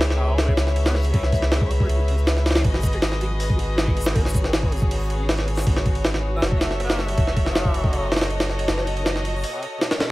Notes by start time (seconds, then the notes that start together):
Already playing: C#2 G#4 B4 C#5 E5
0.01 snare, ride
0.10 snare
0.38 snare, ride
0.48 kick
0.57 snare, ride
0.67 snare
0.76 ride
0.86 snare, ride
0.95 snare
1.05 ride
1.14 C#2, kick, ride
1.23 snare
1.32 kick, ride
1.42 snare
1.52 snare, ride
1.61 kick
1.71 ride
1.80 kick
1.89 ride
2.08 ride
2.27 snare, ride
2.37 snare
2.46 snare, ride
2.51 snare, ride
2.55 snare, ride
2.65 G#1 F#4 G#4 D#5, kick, ride
2.74 snare
2.83 kick, ride
2.93 ride
3.02 snare, ride
3.12 snare
3.21 ride
3.40 open hi-hat
3.50 kick
3.59 ride
3.78 snare, ride
3.88 kick
3.97 ride
4.06 snare, ride
4.15 G#1 C#5, kick, ride
4.25 snare
4.34 kick, ride
4.44 snare
4.53 snare, ride
4.63 kick
4.72 ride
4.82 kick
4.91 ride
5.10 ride
5.29 snare, ride
5.39 snare
5.48 ride
5.57 snare
5.67 G#1, kick, ride
5.76 snare
5.86 kick, ride
5.95 ride
6.05 snare, ride
6.14 snare
6.42 F#1 A4 E5, snare, ride
6.52 kick
6.61 snare, ride
6.71 snare
6.80 ride
6.90 snare, ride
6.99 snare
7.08 ride
7.18 F#1, kick, ride
7.27 snare
7.36 kick, ride
7.46 snare
7.55 snare, ride
7.65 kick
7.74 ride
7.84 kick
7.93 D#5, ride
8.12 snare, ride
8.16 snare, ride
8.21 snare, ride
8.30 ride
8.40 snare, ride
8.50 snare
8.59 ride
8.68 F#1, snare, ride
8.78 snare
8.87 ride
8.97 ride
9.06 snare, ride
9.16 snare
9.25 ride
9.44 open hi-hat
9.63 ride
9.81 snare, ride
9.91 snare, ride
10.00 snare, ride